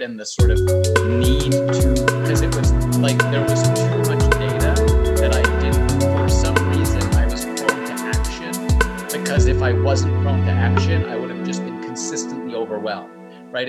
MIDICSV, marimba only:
0, 0, Header, 1, 2, 480
1, 0, Start_track
1, 0, Key_signature, 3, "minor"
1, 0, Tempo, 560748
1, 339, Time_signature, 4, 2, 24, 8
1, 11606, End_track
2, 0, Start_track
2, 0, Title_t, "Marimba"
2, 0, Program_c, 0, 12
2, 338, Note_on_c, 0, 66, 72
2, 466, Note_off_c, 0, 66, 0
2, 480, Note_on_c, 0, 66, 74
2, 573, Note_off_c, 0, 66, 0
2, 579, Note_on_c, 0, 73, 69
2, 714, Note_off_c, 0, 73, 0
2, 721, Note_on_c, 0, 69, 70
2, 809, Note_off_c, 0, 69, 0
2, 818, Note_on_c, 0, 66, 76
2, 953, Note_off_c, 0, 66, 0
2, 1058, Note_on_c, 0, 66, 69
2, 1186, Note_off_c, 0, 66, 0
2, 1199, Note_on_c, 0, 61, 71
2, 1255, Note_off_c, 0, 61, 0
2, 1298, Note_on_c, 0, 73, 80
2, 1426, Note_off_c, 0, 73, 0
2, 1441, Note_on_c, 0, 66, 73
2, 1534, Note_off_c, 0, 66, 0
2, 1541, Note_on_c, 0, 73, 70
2, 1674, Note_off_c, 0, 73, 0
2, 1923, Note_on_c, 0, 64, 70
2, 1977, Note_off_c, 0, 64, 0
2, 2878, Note_on_c, 0, 64, 70
2, 2935, Note_off_c, 0, 64, 0
2, 2975, Note_on_c, 0, 76, 73
2, 3344, Note_off_c, 0, 76, 0
2, 3357, Note_on_c, 0, 68, 74
2, 3414, Note_off_c, 0, 68, 0
2, 3939, Note_on_c, 0, 76, 74
2, 4066, Note_off_c, 0, 76, 0
2, 4081, Note_on_c, 0, 69, 76
2, 4137, Note_off_c, 0, 69, 0
2, 4179, Note_on_c, 0, 66, 77
2, 4306, Note_off_c, 0, 66, 0
2, 4320, Note_on_c, 0, 66, 75
2, 4413, Note_off_c, 0, 66, 0
2, 4420, Note_on_c, 0, 73, 75
2, 4554, Note_off_c, 0, 73, 0
2, 4562, Note_on_c, 0, 69, 69
2, 4650, Note_off_c, 0, 69, 0
2, 4659, Note_on_c, 0, 66, 74
2, 4794, Note_off_c, 0, 66, 0
2, 4900, Note_on_c, 0, 66, 73
2, 5027, Note_off_c, 0, 66, 0
2, 5038, Note_on_c, 0, 61, 70
2, 5095, Note_off_c, 0, 61, 0
2, 5140, Note_on_c, 0, 73, 79
2, 5267, Note_off_c, 0, 73, 0
2, 5281, Note_on_c, 0, 66, 74
2, 5374, Note_off_c, 0, 66, 0
2, 5379, Note_on_c, 0, 73, 73
2, 5513, Note_off_c, 0, 73, 0
2, 5762, Note_on_c, 0, 64, 72
2, 5817, Note_off_c, 0, 64, 0
2, 8021, Note_on_c, 0, 66, 84
2, 8243, Note_off_c, 0, 66, 0
2, 11606, End_track
0, 0, End_of_file